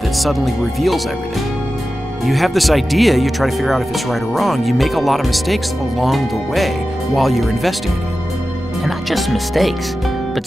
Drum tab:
HH |xxxxxx|xxxxxx|xxxxxx|xxxxxx|
SD |---o--|---oo-|--oo--|---o--|
BD |o-----|o----o|o----o|o----o|